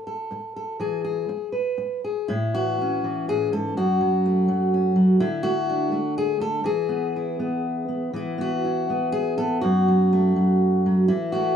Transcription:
0.07 0.55 A4 soft
0.31 muted steel-string acoustic guitar stroke medium
0.56 0.77 A4 soft
0.80 1.28 E3 medium
0.80 1.03 G#4 medium
1.04 1.52 G#4 soft
1.29 muted steel-string acoustic guitar stroke medium
1.52 2.03 B4 soft
1.78 muted steel-string acoustic guitar stroke soft
2.04 2.26 G#4 soft
2.28 3.27 A2 medium
2.28 3.03 E4 medium
2.54 3.03 E3 medium
2.54 3.28 F#4 medium
2.81 3.75 C#4 soft
3.04 3.77 E3 medium
3.28 3.52 A2 medium
3.28 3.53 G#4 medium
3.52 3.76 G#2 soft
3.52 3.77 A4 medium
3.77 5.21 F#2 medium
3.77 5.21 F#4 medium
4.01 4.47 F#3 medium
4.26 5.42 A3 soft
4.48 4.95 F#3 medium
4.74 5.20 C#4 soft
4.96 5.17 F#3 medium
5.20 6.62 D3 medium
5.20 5.92 E4 medium
5.43 5.91 A3 medium
5.43 6.16 F#4 medium
5.70 6.63 D4 soft
5.92 6.39 A3 medium
6.18 6.41 G#4 medium
6.40 6.62 A3 medium
6.40 6.65 A4 loud
6.64 8.12 E3 medium
6.64 8.16 G#4 medium
6.89 7.39 B3 medium
7.16 8.13 E4 soft
7.39 7.87 B3 medium
7.88 8.12 B3 soft
8.13 9.64 E3 medium
8.13 8.37 B3 soft
8.13 8.63 E4 medium
8.38 8.89 B3 medium
8.38 9.12 F#4 medium
8.65 9.61 E4 soft
8.90 9.38 B3 medium
9.12 9.37 G#4 medium
9.38 9.61 B3 medium
9.38 9.61 A4 medium
9.61 11.09 F#2 medium
9.61 11.08 F#4 medium
9.88 10.35 F#3 medium
10.13 11.34 A3 soft
10.36 10.85 F#3 medium
10.86 11.07 F#3 medium
11.08 11.56 E3 medium
11.08 11.56 E4 medium
11.32 11.56 A3 medium
11.32 11.56 F#4 medium

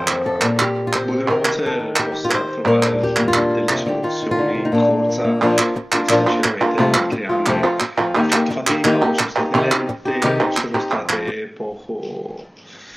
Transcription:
0.00 0.42 F2 medium
0.00 0.26 C5 medium
0.07 1.27 C4 soft
0.07 clap medium
0.26 0.86 A4 medium
0.41 1.28 A#2 medium
0.41 clap medium
0.59 1.21 G4 loud
0.59 clap medium
0.87 0.95 F4 medium
0.93 1.29 C5 medium
0.93 clap medium
1.28 2.66 D#3 medium
1.28 1.64 A#4 medium
1.45 clap medium
1.66 1.99 A4 medium
1.80 2.64 D#4 medium
1.96 2.58 G4 medium
1.96 clap medium
2.25 2.32 F4 medium
2.31 2.67 C5 medium
2.31 clap medium
2.65 3.69 A#2 medium
2.65 3.01 A#4 loud
2.83 3.35 D4 soft
2.83 clap medium
3.03 3.62 G4 medium
3.16 4.03 A#3 medium
3.16 clap medium
3.28 4.03 F4 medium
3.33 4.02 D4 soft
3.33 clap medium
3.69 3.85 C3 medium
3.69 clap medium
3.86 4.03 D3 medium
3.86 4.04 G4 medium
4.03 4.72 D#3 medium
4.03 4.29 F4 medium
4.22 4.64 D#4 soft
4.31 4.73 F4 loud
4.38 4.54 D3 medium
4.55 4.72 C3 medium
4.65 4.73 D#4 medium
4.72 5.40 A#2 medium
4.72 4.89 A#3 soft
4.72 5.42 D4 medium
4.91 5.07 A#3 soft
5.09 5.23 A#3 soft
5.25 5.39 A#3 medium
5.42 5.58 A#2 medium
5.42 5.58 F3 medium
5.42 5.58 A#3 medium
5.42 5.58 D4 medium
5.42 5.57 F4 medium
5.58 5.75 A#3 soft
5.58 5.75 D4 medium
5.58 5.74 F4 medium
5.58 clap medium
5.76 muted nylon-string guitar stroke medium
5.92 6.09 A#3 soft
5.92 6.10 D4 medium
5.92 6.09 F4 medium
5.92 clap medium
6.09 6.26 A#2 medium
6.09 6.26 F3 medium
6.09 6.26 A#3 medium
6.09 6.27 D4 medium
6.09 6.26 F4 medium
6.09 clap medium
6.27 6.44 A#3 soft
6.27 6.44 D4 soft
6.27 6.43 F4 medium
6.27 clap medium
6.44 muted nylon-string guitar stroke medium
6.44 clap medium
6.61 6.79 A#3 soft
6.61 6.78 D4 medium
6.61 6.77 F4 medium
6.61 clap soft
6.78 6.95 F2 medium
6.78 6.95 C3 medium
6.78 6.95 F3 medium
6.78 6.95 A3 medium
6.78 6.94 C4 medium
6.78 6.93 F4 medium
6.94 7.11 F3 medium
6.94 7.11 A3 soft
6.94 7.12 C4 medium
6.94 7.11 F4 medium
6.94 clap medium
7.12 muted nylon-string guitar stroke medium
7.29 7.46 F3 medium
7.29 7.47 A3 medium
7.29 7.47 C4 soft
7.29 7.46 F4 medium
7.46 7.63 F2 medium
7.46 7.64 C3 medium
7.46 7.64 F3 medium
7.46 7.64 A3 medium
7.46 7.63 C4 loud
7.46 7.62 F4 medium
7.46 clap medium
7.63 7.80 F3 soft
7.63 7.80 A3 medium
7.63 7.80 C4 medium
7.63 7.80 F4 medium
7.63 clap medium
7.80 muted nylon-string guitar stroke medium
7.80 clap medium
7.98 8.15 F3 soft
7.98 8.15 A3 medium
7.98 8.15 C4 medium
7.98 8.15 F4 medium
7.98 clap medium
8.15 8.32 D#3 medium
8.15 8.32 A#3 medium
8.15 8.33 D#4 medium
8.15 8.32 G4 medium
8.32 8.50 A#3 soft
8.32 8.50 D#4 medium
8.32 8.50 G4 medium
8.32 clap loud
8.50 muted nylon-string guitar stroke medium
8.67 8.84 A#3 medium
8.67 8.85 D#4 medium
8.67 8.84 G4 medium
8.67 clap medium
8.84 9.01 D#3 loud
8.84 9.02 A#3 medium
8.84 9.02 D#4 medium
8.84 9.01 G4 medium
8.84 clap medium
9.02 9.19 A#3 soft
9.02 9.19 D#4 medium
9.02 9.19 G4 medium
9.02 clap medium
9.19 muted nylon-string guitar stroke medium
9.19 clap medium
9.36 9.54 A#3 soft
9.36 9.54 D#4 medium
9.36 9.53 G4 medium
9.36 clap soft
9.54 9.70 C3 medium
9.54 9.71 D#3 medium
9.54 9.71 C4 medium
9.54 9.71 D#4 loud
9.54 9.70 G4 medium
9.71 9.88 C4 soft
9.71 9.88 D#4 medium
9.71 9.88 G4 medium
9.71 clap medium
9.89 muted nylon-string guitar stroke medium
10.05 10.23 C4 soft
10.05 10.23 D#4 medium
10.05 10.22 G4 soft
10.22 10.40 C3 medium
10.22 10.40 D#3 medium
10.22 10.40 C4 medium
10.22 10.40 D#4 medium
10.22 10.38 G4 medium
10.22 clap medium
10.40 10.57 C4 soft
10.40 10.57 D#4 medium
10.40 10.57 G4 medium
10.40 clap medium
10.57 muted nylon-string guitar stroke medium
10.57 clap medium
10.74 10.92 C4 soft
10.74 10.91 D#4 soft
10.74 10.91 G4 medium
10.74 clap soft
10.92 11.32 F2 medium
11.09 11.32 F3 medium
11.09 clap medium
11.28 11.32 G4 medium

